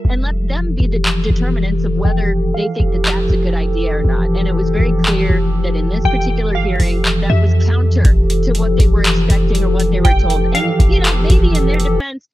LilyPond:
<<
  \new Staff \with { instrumentName = "Synth pluck" } { \time 4/4 \key f \major \tempo 4 = 120 r1 | g''4 f''2. | r1 | g''4 f''4. e''4. |
r1 | g''4 f''2. | }
  \new Staff \with { instrumentName = "Analog synth pad" } { \time 4/4 \key f \major <e f g' a'>1~ | <e f g' a'>1~ | <e f g' a'>1~ | <e f g' a'>1 |
<e f g' a'>1~ | <e f g' a'>1 | }
  \new Staff \with { instrumentName = "808-style bass" } { \clef bass \time 4/4 \key f \major f,,4. f,,4 f,,4. | f,,4 r8 f,,4 f,,4. | f,,4. f,,4 f,,4. | f,,4 g,,8 f,,4 f,4. |
f,,4. f,,4 f,,4. | f,,4 r8 f,,4 f,,4. | }
  \new DrumStaff \with { instrumentName = "Drums" } \drummode { \time 4/4 r4 r4 hc4 r4 | r4 r4 hc4 r4 | r4 r4 hc4 r4 | r4 r8 hho8 hc4 r4 |
<hh bd>8 hh8 hh8 <hh bd>8 <hc hh>8 hh8 hh8 hh8 | <hh bd>8 hh8 hh8 <hh bd>8 <hc hh>8 <hh bd>8 hh8 hh8 | }
>>